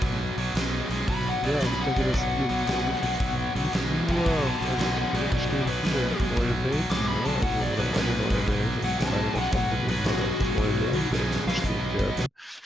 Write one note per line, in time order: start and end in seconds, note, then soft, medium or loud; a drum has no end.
0.01 0.28 B1 loud
0.01 0.34 B2 medium
0.01 0.34 F#3 medium
0.01 kick loud
0.01 open hi-hat medium
0.36 0.50 B1 medium
0.36 0.54 B2 medium
0.36 0.54 F#3 medium
0.36 open hi-hat medium
0.54 0.80 B1 medium
0.54 0.87 B2 medium
0.54 0.88 G#3 medium
0.54 snare loud
0.54 open hi-hat medium
0.89 1.03 B1 medium
0.89 1.06 B2 medium
0.89 1.07 G#3 medium
0.89 open hi-hat medium
1.07 1.34 B1 medium
1.07 1.40 B2 medium
1.07 1.40 F#3 loud
1.07 1.26 B5 loud
1.07 kick loud
1.07 open hi-hat medium
1.29 1.45 F#5 medium
1.43 1.56 B1 medium
1.43 1.59 B2 medium
1.43 1.60 F#3 medium
1.43 1.61 D5 loud
1.43 open hi-hat medium
1.60 1.87 B1 loud
1.60 1.93 B2 medium
1.60 1.93 G#3 medium
1.60 snare loud
1.60 open hi-hat medium
1.65 1.81 B5 medium
1.82 1.98 F#5 medium
1.96 2.09 B1 medium
1.96 2.11 B2 medium
1.96 2.12 G#3 medium
1.96 2.15 D5 loud
1.96 kick medium
1.96 open hi-hat medium
2.13 2.40 B1 loud
2.13 2.45 B2 medium
2.13 2.46 F#3 medium
2.13 kick loud
2.13 open hi-hat medium
2.18 3.71 F#5 loud
2.49 2.62 B1 medium
2.49 2.65 B2 medium
2.49 2.65 F#3 medium
2.49 open hi-hat medium
2.67 2.93 B1 medium
2.67 2.99 B2 medium
2.67 3.00 G#3 medium
2.67 snare loud
2.67 open hi-hat medium
3.02 3.15 B1 medium
3.02 3.18 B2 medium
3.02 3.18 G#3 medium
3.02 open hi-hat medium
3.19 3.46 B1 loud
3.19 3.52 B2 medium
3.19 3.52 F#3 loud
3.19 kick loud
3.19 open hi-hat medium
3.55 3.68 B1 medium
3.55 3.71 B2 medium
3.55 3.71 F#3 medium
3.55 open hi-hat medium
3.73 3.99 B1 medium
3.73 4.05 B2 medium
3.73 4.05 G#3 medium
3.73 snare loud
3.73 open hi-hat medium
4.07 4.21 B1 medium
4.07 4.24 B2 medium
4.07 4.24 G#3 medium
4.07 4.27 F#5 medium
4.07 4.27 A5 loud
4.07 kick medium
4.07 open hi-hat medium
4.25 4.52 B1 loud
4.25 4.58 B2 medium
4.25 4.58 F#3 medium
4.25 4.44 F#5 medium
4.25 kick loud
4.25 open hi-hat medium
4.30 4.45 A5 loud
4.47 4.62 F#5 medium
4.47 4.64 A5 medium
4.61 4.74 B1 medium
4.61 4.77 B2 medium
4.61 4.77 F#3 medium
4.61 4.80 A4 medium
4.61 4.80 F#5 loud
4.61 open hi-hat medium
4.77 5.04 B1 loud
4.77 5.10 B2 medium
4.77 5.11 G#3 medium
4.77 4.96 A4 medium
4.77 snare loud
4.77 open hi-hat medium
4.82 4.97 F#5 medium
4.97 5.13 A4 medium
4.97 5.14 F#5 medium
5.13 5.26 B1 loud
5.13 5.30 B2 medium
5.13 5.30 G#3 medium
5.13 5.30 F#4 medium
5.13 5.32 D5 medium
5.13 open hi-hat medium
5.31 5.57 B1 loud
5.31 5.63 B2 medium
5.31 5.63 F#3 medium
5.31 5.48 F#4 medium
5.31 5.49 D5 medium
5.31 kick loud
5.31 open hi-hat medium
5.49 5.66 F#4 medium
5.49 5.67 D5 loud
5.66 5.79 B1 loud
5.66 5.83 B2 medium
5.66 5.83 F#3 loud
5.66 6.19 B4 loud
5.66 open hi-hat medium
5.84 6.10 B1 medium
5.84 6.16 B2 medium
5.84 6.16 G#3 medium
5.84 snare loud
5.84 open hi-hat medium
6.20 6.32 B1 medium
6.20 6.36 B2 medium
6.20 6.36 G#3 medium
6.20 kick medium
6.20 open hi-hat medium
6.37 6.63 B1 loud
6.37 6.69 B2 medium
6.37 6.69 F#3 loud
6.37 kick loud
6.37 open hi-hat medium
6.72 6.85 B1 medium
6.72 6.88 B2 medium
6.72 6.88 F#3 medium
6.72 open hi-hat medium
6.90 7.15 B1 medium
6.90 7.22 B2 medium
6.90 7.22 G#3 medium
6.90 7.07 D6 loud
6.90 snare loud
6.90 open hi-hat medium
7.08 7.24 B5 medium
7.24 7.38 B1 loud
7.24 7.41 B2 medium
7.24 7.41 G#3 medium
7.24 7.42 A5 loud
7.24 open hi-hat medium
7.42 7.68 B1 medium
7.42 7.75 B2 medium
7.42 7.75 F#3 loud
7.42 7.59 F#5 medium
7.42 kick loud
7.42 open hi-hat medium
7.61 7.78 D5 medium
7.77 7.91 B1 loud
7.77 7.93 B2 medium
7.77 7.94 F#3 medium
7.77 7.93 B4 loud
7.77 open hi-hat medium
7.94 8.21 B1 loud
7.94 8.27 B2 medium
7.94 8.27 G#3 medium
7.94 8.46 B4 medium
7.94 snare loud
7.94 open hi-hat medium
8.30 8.43 B1 medium
8.30 8.47 B2 medium
8.30 8.47 G#3 medium
8.30 kick loud
8.30 open hi-hat medium
8.48 8.73 B1 loud
8.48 8.80 B2 medium
8.48 8.80 F#3 loud
8.48 kick loud
8.48 open hi-hat medium
8.82 8.95 B1 medium
8.82 8.99 B2 medium
8.82 8.99 F#3 medium
8.82 8.99 F#5 loud
8.82 open hi-hat medium
8.99 9.26 B1 medium
8.99 9.33 B2 medium
8.99 9.33 G#3 medium
8.99 9.39 A5 loud
8.99 snare loud
8.99 open hi-hat medium
9.35 9.48 B1 loud
9.35 9.52 B2 medium
9.35 9.52 G#3 medium
9.35 9.51 F#5 loud
9.35 open hi-hat medium
9.52 9.78 B1 loud
9.52 9.85 B2 medium
9.52 9.85 F#3 loud
9.52 9.70 F#5 medium
9.52 kick loud
9.52 open hi-hat medium
9.71 9.87 B4 medium
9.87 10.00 B1 loud
9.87 10.04 B2 medium
9.87 10.04 F#3 medium
9.87 10.05 B4 medium
9.87 open hi-hat medium
10.04 10.30 B1 loud
10.04 10.37 B2 medium
10.04 10.37 G#3 medium
10.04 11.08 F#4 loud
10.04 snare loud
10.04 open hi-hat medium
10.40 10.53 B1 medium
10.40 10.57 B2 medium
10.40 10.57 G#3 medium
10.40 kick medium
10.40 open hi-hat medium
10.58 10.83 B1 loud
10.58 10.90 B2 medium
10.58 10.90 F#3 medium
10.58 kick loud
10.58 open hi-hat medium
10.92 11.05 B1 medium
10.92 11.09 B2 medium
10.92 11.09 F#3 medium
10.92 open hi-hat medium
11.11 11.36 B1 loud
11.11 11.43 B2 medium
11.11 11.43 G#3 medium
11.11 snare medium
11.31 snare medium
11.46 11.58 B1 loud
11.46 11.62 B2 medium
11.46 11.63 G#3 medium
11.46 11.65 F5 medium
11.46 snare medium
11.58 snare medium
11.64 11.97 B1 medium
11.64 12.26 B2 medium
11.64 12.26 F#3 medium
11.64 12.26 B3 medium
11.64 12.19 D#5 medium
11.64 kick medium
11.64 closed hi-hat medium
11.99 12.15 B1 medium
11.99 kick medium
11.99 closed hi-hat medium
12.16 12.26 B1 medium
12.16 12.26 B4 medium
12.16 snare loud
12.16 closed hi-hat medium